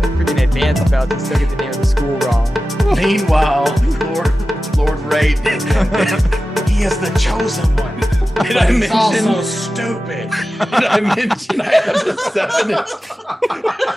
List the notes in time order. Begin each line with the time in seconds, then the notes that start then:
Already playing: B2 E3 G3 E4 A4
0.03 E4, cross-stick, muted conga, cabasa
0.14 D2
0.27 D4, cross-stick, muted conga, high conga, cabasa
0.38 D4, kick, cabasa
0.51 B3, muted conga, low conga, cabasa
0.62 D2, cross-stick, high conga
0.75 E5, mid tom, high conga, cabasa
0.86 C3 D4 G4, kick, cabasa
1.01 cabasa
1.11 cross-stick
1.25 cabasa
1.35 kick, cross-stick, cabasa
1.49 cabasa
1.59 cross-stick
1.73 cabasa
1.83 kick, cabasa
1.97 cross-stick, cabasa
2.21 cross-stick, cabasa
2.32 kick, cabasa
2.46 cabasa
2.56 cross-stick
2.70 cabasa
2.80 E4, kick, cross-stick, cabasa
2.94 cabasa
3.04 cross-stick
3.18 cabasa
3.28 kick, cabasa
3.42 cross-stick, cabasa
3.66 cross-stick, cabasa
3.77 kick, cabasa
3.91 cabasa
4.01 cross-stick
4.15 cabasa
4.25 kick, cross-stick, cabasa
4.39 cabasa
4.49 cross-stick
4.63 cabasa
4.73 A2 D3 F#3 D4 F#4, kick, cabasa
4.87 cross-stick, cabasa
5.11 cross-stick, cabasa
5.22 kick, cabasa
5.36 cabasa
5.46 cross-stick
5.60 cabasa
5.70 kick, cross-stick, cabasa
5.84 cabasa
5.94 cross-stick
6.08 cabasa
6.19 kick, cabasa
6.32 cross-stick, cabasa
6.57 cross-stick, cabasa
6.67 E4, kick, cabasa
6.81 cabasa
6.91 cross-stick
7.05 cabasa
7.16 kick, cross-stick, cabasa
7.30 cabasa
7.40 cross-stick
7.54 cabasa
7.64 kick, cabasa
7.78 cross-stick, cabasa
8.02 kick, cross-stick, cabasa
8.12 kick, cabasa
8.26 cabasa
8.36 cross-stick
8.50 cabasa
8.61 B2 E3 G3 E4 G4, kick